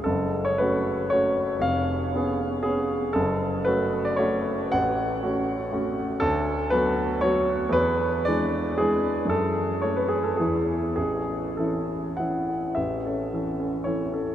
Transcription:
\new Staff \with { instrumentName = "Grand piano" } { \time 3/4 \key fis \minor \tempo 4 = 115 << { a'8. cis''16 b'4 cis''4 | eis''2 gis'4 | a'4 b'8. d''16 cis''4 | fis''2 r4 |
\key a \major a'4 b'4 cis''4 | b'4 d''4 gis'4 | a'4 cis''16 b'16 gis'16 a'16 gis'4 | gis'4 a'4 fis''4 |
e''2 cis''4 | } \\ { fis,,4 <a cis' fis'>4 <a cis' fis'>4 | eis,,4 <b cis' gis'>4 <b cis'>4 | fis,,4 <a cis' fis'>4 <a cis' fis'>4 | a,,4 <a cis' fis'>4 <a cis' fis'>4 |
d,4 <fis b fis'>4 <fis b fis'>4 | e,4 <e gis d'>4 <e gis d'>4 | fis,4 <a cis'>4 <e, e b e'>4 | a,,4 <e cis' e'>4 <e cis' e'>4 |
a,,8 <cis' a'>8 <e cis' a'>8 <cis' a'>8 <e cis' a'>8 <cis' a'>8 | } >> }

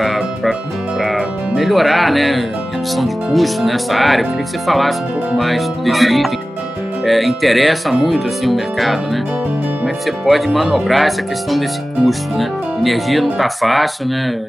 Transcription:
<<
  \new Staff \with { instrumentName = "Cavaquinho" } { \time 4/4 \key c \major \tempo 4 = 89 <g' b' c'' e''>16 <b' c'' e''>16 r16 <b' c'' e''>16 <g' b' c'' e''>16 <b' c'' e''>16 r16 <b' c'' e''>16 <g' b' c'' e''>16 <b' c'' e''>8 <b' c'' e''>8 <b' c'' e''>16 <g' b' c'' e''>16 <b' c'' e''>16 | <f' a' c'' f''>16 <a' c'' f''>16 r16 <a' c'' f''>16 <f' a' c'' f''>16 <a' c'' f''>16 r16 <a' c'' f''>16 <f' a' c'' f''>16 <a' c'' f''>8 <a' c'' f''>8 <a' c'' f''>16 <f' a' c'' f''>16 <a' c'' f''>16 | <e' b' c'' e''>16 <b' c'' e''>16 r16 <b' c'' e''>16 <e' b' c'' e''>16 <b' c'' e''>16 r16 <b' c'' e''>16 <e' b' c'' e''>16 <b' c'' e''>8 <b' c'' e''>8 <b' c'' e''>16 <e' b' c'' e''>16 <b' c'' e''>16 | <g' a' b' d''>16 <a' b' d''>16 r16 <a' b' d''>16 <g' a' b' d''>16 <a' b' d''>16 r16 <a' b' d''>16 <g' a' b' d''>16 <a' b' d''>8 <a' b' d''>8 <a' b' d''>16 <g' a' b' d''>16 <a' b' d''>16 |
<d' g' b' f''>16 <g' b' f''>16 r16 <g' b' f''>16 <d' g' b' f''>16 <g' b' f''>16 r16 <g' b' f''>16 <d' g' b' f''>16 <g' b' f''>8 <g' b' f''>8 <g' b' f''>16 <d' g' b' f''>16 <g' b' f''>16 | }
  \new Staff \with { instrumentName = "Nylon-string guitar" } { \time 4/4 \key c \major << { <g b e'>16 <g b e'>8. <g b e'>8. <g b e'>8 <g e'>8. <g b e'>8. <f a c'>16~ | <f a c'>16 <f a c'>8. <f a c'>8. <f a c'>8 <f a c'>8. <f a c'>8. <b c' g'>16~ | <b c' g'>16 <b c' g'>8. <b c' g'>8. <b c' g'>8 <c' g'>8. <b c' g'>8 r16 <b d' a'>16~ | <b d' a'>16 <b d' a'>8. <b d' a'>8 r16 <b d' a'>8 <b d' a'>8. <b d' a'>8. <f b d'>16~ |
<f b d'>16 <f b d'>8. <f b d'>8 r16 <f b d'>8 <f b d'>8. <f b d'>8 r16 <b d' aes'>16 | } \\ { c4 g,4 c4 g,4 | f,4 c4 f,4 c4 | e4 e4 e4 r4 | g4 d4 g4 d4 |
g,4 d4 g,4 d4 | } >> }
  \new Staff \with { instrumentName = "Trombone" } { \time 4/4 \key c \major r4 b8 g4 a8 b8 r8 | c'8 a4 b8 c'8 r8 c'8 b8~ | b8 c'8 d'8 r2 r8 | d'16 c'16 b16 a16 b16 d16 g16 b16 a16 f16 e16 f4~ f16~ |
f4~ f16 r4 a'16 g'16 e'16 f'16 d'16 b16 g16 | }
  \new Staff \with { instrumentName = "Nylon-string guitar" } { \clef bass \time 4/4 \key c \major c8 c8 g4 g8 r8 c4 | f8 f8 c4 c8 r8 f4 | e8 e8 g4 g8 r8 f4 | g8 g8 d4 d8 r8 g16 b,16 a,16 g,16 |
g8 g8 d4 d8 r8 f4 | }
>>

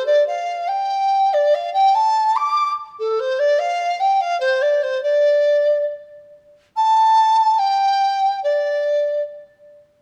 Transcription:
\new Staff \with { instrumentName = "Dizi" } { \time 2/4 \tempo 4 = 72 d''16 f''8 g''8. d''16 f''16 | g''16 a''8 d'''8 r16 a'16 c''16 | d''16 f''8 g''16 f''16 c''16 d''16 c''16 | d''4 r4 |
a''4 g''4 | d''4 r4 | }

